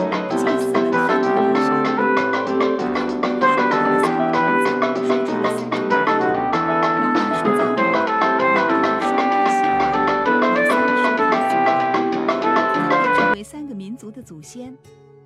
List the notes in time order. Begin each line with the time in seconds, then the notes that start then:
Already playing: F#2 D#4 A4
0.00 F#3 A3 D#4 B4 D#5
0.11 A4 B4 D#5, kick, cross-stick
0.29 C2 C3 G3 B3 E4 A4 C5 E5 G5, kick, closed hi-hat
0.46 C5 E5 G5, cross-stick
0.60 muted cavaquinho stroke, closed hi-hat
0.74 G3 B3 E4 C5 E5 G5, kick, cross-stick, closed hi-hat
0.92 E2 C3 A4 B4 C5 E5 G5, kick, closed hi-hat
1.08 G3 B3 E4 A4 C5 E5 G5, cross-stick
1.22 C2 G4, closed hi-hat
1.36 A3 C4 G4 C5 E5 G5, kick
1.54 D2 D3 D4 G4 A4 C5 D5, kick, cross-stick, closed hi-hat
1.71 G4 C5 D5
1.84 D4 G4 C5 D5, cross-stick, closed hi-hat
1.98 A3 C4 G4 B4, muted cavaquinho stroke, kick
2.16 A1 A2, kick, cross-stick, closed hi-hat
2.33 G4 C5 D5, cross-stick, closed hi-hat
2.46 A3 C4 D4 G4 C5 D5, closed hi-hat
2.60 G4 C5 D5, kick, cross-stick, closed hi-hat
2.78 D2 D3 G3 B3 F#4 G4 B4 D5, kick, closed hi-hat
2.95 G4 B4 D5, cross-stick
3.08 muted cavaquinho stroke, closed hi-hat
3.23 G3 B3 F#4 G4 B4 D5, kick, cross-stick, closed hi-hat
3.41 D2 D3 F#4 G4 B4 C5 D5, kick, closed hi-hat
3.57 G3 B3 F#4 G4 B4 D5, cross-stick
3.71 D#2 A4, cross-stick, closed hi-hat
3.85 B3 D4 G4 B4 D5, kick
4.03 E2 E3 D4 G4 B4 E5, kick, cross-stick, closed hi-hat
4.19 G4 B4 E5
4.33 D4 G4 B4 E5, cross-stick, closed hi-hat
4.46 B3 D4 G4, muted cavaquinho stroke, kick
4.65 C2 B2, kick, cross-stick, closed hi-hat
4.82 G4 B4 E5, cross-stick
4.95 B3 D4 G4 B4 E5, closed hi-hat
5.09 G4 B4 E5, kick, cross-stick
5.27 B1 B2 A3 D#4 G4 A4 B4 D#5, kick, closed hi-hat
5.44 A4 B4 D#5, cross-stick
5.58 muted cavaquinho stroke, closed hi-hat
5.71 A3 D#4 G4 A4 B4 D#5, kick, cross-stick, closed hi-hat
5.90 F#2 D#4 A4 B4 D#5, kick, closed hi-hat
6.06 A3 D#4 G4 A4 B4 D#5, cross-stick
6.19 B1 F#4, closed hi-hat
6.34 B3 D4 G4 A4 B4 D#5, kick
6.52 E2 E3 D4 G#4 A4 B4 E5, kick, cross-stick, closed hi-hat
6.68 G#4 B4 E5
6.82 D4 G#4 B4 E5, cross-stick, closed hi-hat
6.97 B3 D4, muted cavaquinho stroke, kick
7.14 G#2 B2, kick, snare
7.31 E2 G#4 B4 E5
7.44 D2 B3 D4 G#4 B4 E5, mid tom
7.58 B1 G#4 B4 E5, floor tom
7.76 A1 A2 G3 C4 E4 A4 C5 E5 G5, kick, ride
7.93 B4 C5 E5 G5, cross-stick
8.07 A4, muted cavaquinho stroke, ride
8.21 G3 C4 E4 C5 E5 G5, kick, cross-stick, ride
8.39 A1 E3 A4 C5 E5 G5, kick, ride
8.55 B4 C5 E5 G5, cross-stick
8.68 G3 C4 E4 A4, ride
8.81 A1 C5 E5 G5, kick, cross-stick, ride
9.01 G1 G2 G3 B3 D4 G4 B4 D5, kick, ride
9.17 G4 B4 D5, cross-stick
9.30 D4 G4 B4 D5, ride
9.45 G3 B3 D4, muted cavaquinho stroke, kick, cross-stick, ride
9.63 D2 D3, kick, ride
9.79 G4 B4 D5, cross-stick
9.93 G3 B3 D4 G4 A4 B4 D5, ride
10.07 G4 B4 D5, kick, cross-stick, ride
10.25 E1 E3 B3 D4 A4 B4 E5, kick, ride
10.42 A4 B4 C5 E5, cross-stick
10.55 D5, ride
10.69 B3 D4 A4 B4 E5, kick, cross-stick, ride
10.88 E1 B2 D4 A4 B4 E5, kick, ride
11.04 A4 B4 E5, cross-stick
11.17 B3 D4 A4, ride
11.29 E1 G4 A4 B4 E5, kick, cross-stick, ride
11.50 C2 C3 B3 E4 G4 B4 C5 E5, kick, ride
11.66 B4 C5 E5, cross-stick
11.79 E4 B4 C5 E5, ride
11.94 B3 E4 G4, muted cavaquinho stroke, kick, cross-stick, ride
12.12 C#2 G2, kick, ride
12.28 B4 C5 E5, cross-stick
12.42 B3 E4 G4 A4 B4 C5 E5, ride
12.56 B4 C5 E5, kick, cross-stick, ride
12.74 D2 D3 F3 A3 D4 A4 D5 F5, kick, ride
12.90 A4 C5 D5 F5, cross-stick
13.04 B4, muted cavaquinho stroke, ride
13.18 F3 A3 D4 A4 D5 F5, kick, cross-stick, ride